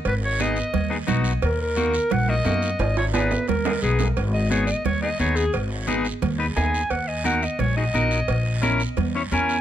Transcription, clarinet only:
X:1
M:4/4
L:1/16
Q:1/4=175
K:G#m
V:1 name="Clarinet"
B2 c2 d6 z6 | A2 A6 f2 d6 | d2 c2 B4 A4 G3 z | z2 d2 c2 d2 c2 d2 c2 G2 |
z12 g4 | f2 d2 f2 d2 c2 d6- | d6 z6 g4 |]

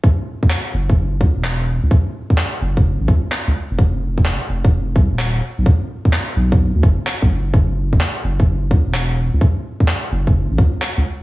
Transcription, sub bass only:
X:1
M:4/4
L:1/16
Q:"Swing 16ths" 1/4=128
K:F#m
V:1 name="Sub bass" clef=bass
z6 F,,,4 C,, E,,,4 C,, | z6 F,,,3 A,,, C,, z2 C,, z =F,,,- | =F,,,4- F,,, z F,,,4 =C,, ^D,,,3 z B,,, | z6 B,,,3 D,, F,,, z2 B,,, F,,,2- |
F,,,4 z2 F,,,4 C,, E,,,4 C,, | z6 F,,,3 A,,, C,, z2 C,, z2 |]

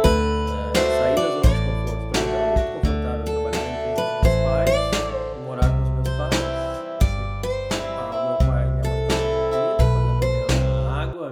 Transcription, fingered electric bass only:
X:1
M:4/4
L:1/8
Q:"Swing" 1/4=86
K:Dmix
V:1 name="Fingered electric bass" clef=bass
D,,4 A,,,4 | D,,4 A,,,4 | C,,4 G,,,4 | C,,4 B,,,2 C,,2 |]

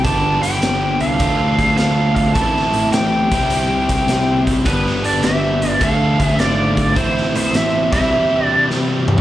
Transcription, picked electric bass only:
X:1
M:4/4
L:1/8
Q:"Swing" 1/4=104
K:C
V:1 name="Picked electric bass" clef=bass
G,,, G,,, G,,, C,, D,, D,, D,,2 | A,,, A,,, A,,, C,, C,, C,, C,, ^F,,, | G,,, G,,, G,,, G,,, D,, D,, ^G,,,2 | A,,, A,,, A,,, C,, z4 |]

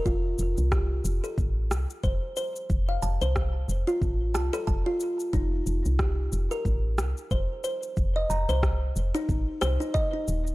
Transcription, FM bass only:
X:1
M:4/4
L:1/16
Q:"Swing 16ths" 1/4=91
K:Fmix
V:1 name="FM bass" clef=bass
F,,,2 F,,, C,,3 F,,, z A,,,2 C,, z F,,, z3 | F,,,2 F,,, C,,3 F,,, z A,,,2 C,, z F,,, z3 | F,,,2 F,,, C,,3 F,,, z A,,,2 C,, z F,,, z3 | F,,,2 F,,, C,,3 F,,, z A,,, z C,, z3 E,,,2 |]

